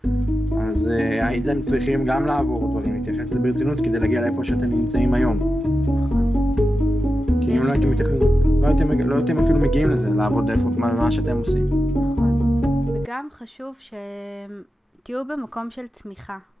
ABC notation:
X:1
M:7/8
L:1/8
Q:1/4=129
K:G#m
V:1 name="Felt piano"
B, D E D C B, D | B, D E D C B, D | B, D E D C B, D | C D E D C A, C |
G D C B, B, D A | G D C B, B, E B | F D C B, B, D A | F D C A, A, C A |]
V:2 name="Upright bass" clef=bass
G,,,3 D,,2 F,,,2 | E,,,3 B,,,2 E,,,2 | B,,,3 F,,2 G,,,2 | F,,,3 C,,2 F,,,2 |
G,,,3 D,,2 G,,,2 | E,,,3 B,,,2 E,,,2 | B,,,3 F,,2 G,,,2 | F,,,3 C,,2 F,,,2 |]